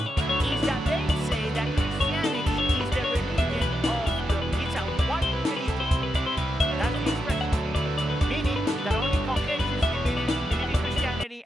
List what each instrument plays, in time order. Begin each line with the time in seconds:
Already playing: clean electric guitar C#3 E3 G3 E4
0.06 clean electric guitar C#5
0.17 picked electric bass D2, clean electric guitar D2 D3 F#3 E5, overdriven electric guitar D3 F#3 A3 D4, kick, closed hi-hat
0.21 clean electric guitar B3 E4
0.29 clean electric guitar C#5
0.40 picked electric bass A1, overdriven electric guitar F#3 A3 D4, clean electric guitar B3 B4, kick, closed hi-hat
0.52 clean electric guitar D5
0.62 overdriven electric guitar D3 F#3 A3 D4, clean electric guitar D3 F#3 D5, snare, closed hi-hat
0.85 picked electric bass D2, overdriven electric guitar F#3 A3 D4, clean electric guitar D4 E5, kick, closed hi-hat
0.97 clean electric guitar E4 F#5
1.09 picked electric bass D2, clean electric guitar D2 D5, kick, snare, closed hi-hat
1.21 clean electric guitar B4
1.30 picked electric bass D2, clean electric guitar E2 D5, overdriven electric guitar F#3 A3 D4, kick, snare, closed hi-hat
1.44 clean electric guitar B4
1.53 clean electric guitar F#2 D5, overdriven electric guitar D3 F#3 A3 D4, closed hi-hat
1.67 clean electric guitar B4
1.77 picked electric bass G1, overdriven electric guitar G2 D3 G3 B3 D4, clean electric guitar G2 D3 A3 F#4 D5, kick, closed hi-hat
2.00 picked electric bass G1, overdriven electric guitar G3 B3 D4, clean electric guitar A3 C#5, kick, closed hi-hat
2.12 clean electric guitar B4
2.23 overdriven electric guitar G2 D3 G3 B3 D4, clean electric guitar D3 A4, snare, closed hi-hat
2.35 clean electric guitar B4
2.46 picked electric bass G1, overdriven electric guitar G3 B3 D4, clean electric guitar A4, kick, closed hi-hat
2.58 clean electric guitar C#5
2.69 picked electric bass G1, clean electric guitar A3, kick, closed hi-hat
2.81 clean electric guitar B4
2.92 picked electric bass G1, clean electric guitar D3 F#4 D5, overdriven electric guitar G3 B3 D4, kick, closed hi-hat
3.04 clean electric guitar C#5
3.15 picked electric bass F#1, overdriven electric guitar D3 G3 B3 D4, clean electric guitar F#3 B4, kick, closed hi-hat
3.38 picked electric bass E1, clean electric guitar E2 D4 E5, overdriven electric guitar E3 G3 B3 E4, kick, closed hi-hat
3.49 clean electric guitar C#5
3.61 picked electric bass B1, overdriven electric guitar G3 B3 E4, clean electric guitar B3 B4, kick, closed hi-hat
3.73 clean electric guitar D5
3.84 overdriven electric guitar E3 G3 B3 E4, clean electric guitar E3 G3 D5, snare, closed hi-hat
4.06 picked electric bass E1, overdriven electric guitar G3 B3 E4, clean electric guitar D4 E5, kick, snare, closed hi-hat
4.18 clean electric guitar F#5
4.30 picked electric bass E1, clean electric guitar A3 D5, kick, closed hi-hat
4.42 clean electric guitar B3 B4
4.52 picked electric bass E1, clean electric guitar B2 D4 D5, overdriven electric guitar G3 B3 E4, kick, closed hi-hat
4.66 clean electric guitar B4
4.75 overdriven electric guitar E3 G3 B3 E4, clean electric guitar G3 D5, closed hi-hat
4.88 clean electric guitar B4
4.98 picked electric bass C2, overdriven electric guitar C3 G3 C4 E4, clean electric guitar C3 E4 D5, kick, closed hi-hat
5.21 picked electric bass C2, overdriven electric guitar G3 C4 E4, clean electric guitar C5, kick, closed hi-hat
5.33 clean electric guitar B4
5.44 overdriven electric guitar C3 G3 C4 E4, clean electric guitar E3 G3 A4, snare, closed hi-hat
5.57 clean electric guitar B4
5.67 picked electric bass C2, overdriven electric guitar G3 C4 E4, clean electric guitar E4 A4, kick, closed hi-hat
5.80 clean electric guitar C5
5.91 picked electric bass C2, kick, closed hi-hat
6.03 clean electric guitar B4
6.14 picked electric bass C2, clean electric guitar C3 D4 D5, overdriven electric guitar G3 C4 E4, kick, closed hi-hat
6.26 clean electric guitar E4 C5
6.37 picked electric bass C2, overdriven electric guitar C3 G3 C4 E4, clean electric guitar G3 B4, kick, closed hi-hat
6.59 clean electric guitar D2 D4 E5, picked electric bass D2, overdriven electric guitar D3 F#3 A3 D4, kick, closed hi-hat
6.72 clean electric guitar E4 C#5
6.82 picked electric bass A1, overdriven electric guitar F#3 A3 D4, clean electric guitar B3 B4, kick, closed hi-hat
6.94 clean electric guitar D5
7.05 overdriven electric guitar D3 F#3 A3 D4, clean electric guitar D3 F#3 D5, snare, closed hi-hat
7.29 picked electric bass D2, overdriven electric guitar F#3 A3 D4, clean electric guitar E4 E5, kick, snare, closed hi-hat
7.41 clean electric guitar F#5
7.52 picked electric bass D2, clean electric guitar A3 D5, kick, closed hi-hat
7.64 clean electric guitar B3 B4
7.75 picked electric bass D2, clean electric guitar A2 E4 D5, overdriven electric guitar F#3 A3 D4, kick, closed hi-hat
7.86 clean electric guitar B4
7.98 overdriven electric guitar D3 F#3 A3 D4, clean electric guitar D5, closed hi-hat
8.10 clean electric guitar B4
8.21 picked electric bass G1, overdriven electric guitar G2 D3 G3 B3 D4, clean electric guitar G2 F#4 D5, kick, closed hi-hat
8.44 picked electric bass G1, overdriven electric guitar G3 B3 D4, clean electric guitar A3 C#5, kick, closed hi-hat
8.56 clean electric guitar B4
8.67 overdriven electric guitar G2 D3 G3 B3 D4, clean electric guitar D3 A4, snare, closed hi-hat
8.79 clean electric guitar B4
8.90 picked electric bass G1, overdriven electric guitar G3 B3 D4, clean electric guitar A4, kick, closed hi-hat
9.02 clean electric guitar C#5
9.13 picked electric bass G1, clean electric guitar A2, kick, closed hi-hat
9.25 clean electric guitar B4
9.36 picked electric bass G1, clean electric guitar G2 D5, overdriven electric guitar G3 B3 D4, kick, closed hi-hat
9.48 clean electric guitar C#5
9.59 picked electric bass G1, clean electric guitar F#2 B4, overdriven electric guitar D3 G3 B3 D4, kick, closed hi-hat
9.81 picked electric bass E1, clean electric guitar E2 D4 E5, overdriven electric guitar E3 G3 B3 E4, kick, closed hi-hat
9.95 clean electric guitar C#5
10.04 picked electric bass B1, overdriven electric guitar G3 B3 E4, clean electric guitar A3 B4, kick, closed hi-hat
10.17 clean electric guitar B3 D5
10.27 overdriven electric guitar E3 G3 B3 E4, clean electric guitar E3 G3 D5, snare, closed hi-hat
10.50 picked electric bass E1, overdriven electric guitar G3 B3 E4, clean electric guitar D4 E5, kick, closed hi-hat
10.63 clean electric guitar F#5
10.73 picked electric bass E1, clean electric guitar A3 D5, kick, closed hi-hat
10.85 clean electric guitar B3 B4
10.96 picked electric bass E1, clean electric guitar B2 D4 D5, overdriven electric guitar G3 B3 E4, kick, snare, closed hi-hat
11.09 clean electric guitar B4
11.20 overdriven electric guitar E3, clean electric guitar D5, closed hi-hat